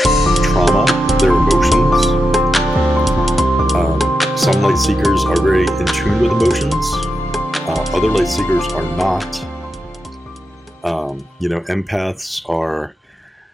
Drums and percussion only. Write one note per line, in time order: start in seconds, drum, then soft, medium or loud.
0.05 closed hi-hat medium
0.05 crash loud
0.36 closed hi-hat medium
0.67 cross-stick medium
0.67 closed hi-hat medium
0.88 clap loud
0.88 closed hi-hat medium
1.09 closed hi-hat medium
1.20 closed hi-hat medium
1.51 closed hi-hat medium
1.72 closed hi-hat medium
2.03 closed hi-hat medium
2.34 cross-stick medium
2.34 closed hi-hat medium
2.55 clap loud
2.55 closed hi-hat medium
3.07 closed hi-hat medium
3.28 closed hi-hat medium
3.38 closed hi-hat medium
3.69 closed hi-hat medium
4.01 cross-stick medium
4.01 closed hi-hat medium
4.21 clap loud
4.21 closed hi-hat medium
4.42 closed hi-hat medium
4.53 closed hi-hat medium
4.84 closed hi-hat medium
5.05 closed hi-hat medium
5.36 closed hi-hat medium
5.67 cross-stick loud
5.67 closed hi-hat medium
5.88 clap loud
5.88 closed hi-hat medium
6.40 closed hi-hat soft
6.45 closed hi-hat medium
6.51 cross-stick medium
6.51 closed hi-hat medium
6.51 open hi-hat medium
6.56 closed hi-hat medium
6.61 closed hi-hat medium
6.71 closed hi-hat medium
7.03 closed hi-hat medium
7.34 cross-stick medium
7.34 closed hi-hat medium
7.55 clap loud
7.55 closed hi-hat medium
7.76 closed hi-hat medium
7.86 closed hi-hat medium
8.17 closed hi-hat medium
8.38 closed hi-hat medium
8.70 closed hi-hat medium
9.01 cross-stick medium
9.01 closed hi-hat medium
9.21 clap loud
9.21 closed hi-hat medium
9.74 closed hi-hat medium
9.95 closed hi-hat medium
10.05 closed hi-hat medium
10.36 closed hi-hat medium
10.67 cross-stick loud
10.67 closed hi-hat medium
10.88 clap loud
10.88 closed hi-hat medium
11.09 closed hi-hat medium
11.19 closed hi-hat medium
11.51 closed hi-hat medium
11.72 closed hi-hat medium
12.03 closed hi-hat medium
12.34 cross-stick loud
12.34 closed hi-hat medium
12.55 clap loud
12.55 closed hi-hat medium
13.07 closed hi-hat soft
13.12 closed hi-hat medium
13.17 cross-stick medium
13.17 closed hi-hat medium
13.17 open hi-hat medium
13.23 closed hi-hat medium
13.28 closed hi-hat medium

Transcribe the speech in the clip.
trauma, their emotions. Um, some light seekers are very in tune with emotions. Uh, other light seekers are not. Um, you know, empaths are,